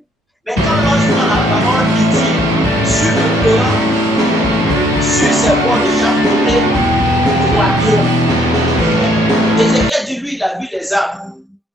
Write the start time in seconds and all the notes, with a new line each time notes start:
0.56 A2 E3 G3 A3 C#4 G4 D5, kick, open hi-hat
0.83 E3 G3 C#4 G4, kick, open hi-hat
1.08 A2 E3 G3 A3 C#4 G4, snare, open hi-hat
1.34 E3 A3 C#4 G4 F#5, kick, open hi-hat
1.38 G3
1.60 A2 E3 G3 A3 C#4 G4 E5, open hi-hat
1.86 G3 C#4 G4, open hi-hat
2.12 A2 E3 G3 A3 C#4, snare, open hi-hat
2.16 G4
2.38 G3 A3 C#4 G4, kick, open hi-hat
2.64 A2 E3 G3 A3 C#4 G4 D5, kick, open hi-hat
2.90 E3 G3 C#4 G4, kick, open hi-hat
3.15 A2 E3 G3 A3 C#4, snare, open hi-hat
3.19 G4
3.40 E3 A3 C#4 G4, kick, open hi-hat
3.44 G3
3.67 A2 E3 G3 A3 C#4 G4, open hi-hat
3.92 G3 C#4 G4, open hi-hat
4.17 A2 E3 G3 A3 C#4 G4, snare, open hi-hat
4.44 A3 C#4 G4, kick, open hi-hat
4.48 G3
4.69 D3 F#3 A3 D4 F#4 D5, kick, open hi-hat
4.95 F#3 A3 D4 F#4, kick, open hi-hat
5.21 D3 A3 D4 F#4, snare, open hi-hat
5.44 F#4 F#5, kick, open hi-hat
5.48 A3 D4
5.69 D3 D5, open hi-hat
5.74 A3 D4 F#4
5.98 A3 D4 F#4, open hi-hat
6.23 D3 F#3 A3 D4 F#4, snare, open hi-hat
6.46 F#4 F#5, kick, open hi-hat
6.51 A3 D4
6.72 E2 B2 E3 G3 G5, kick, open hi-hat
6.77 B3 E4
6.99 G3 B3 E4, kick, open hi-hat
7.25 E2 B2 E3 G3 B3 E4, snare, open hi-hat
7.50 B2 E3 G3 B3 E4 G4, kick, open hi-hat
7.76 E2 B2 E3 G3 B3 E4, open hi-hat
8.02 G3 B3 D4 E4, open hi-hat
8.27 E2 B2 E3 G3 B3, snare
8.32 E4
8.53 G3 B3 E4, snare
8.66 snare
8.78 A1 A2 E3 G3 A3 C#4 G4 B4, kick, crash
9.04 A1 E3 C#5
9.29 A1 A3, snare, open hi-hat
9.54 A1 E3
9.79 A1 A2 E3 G3 A3 C#4 G4 D5, kick, open hi-hat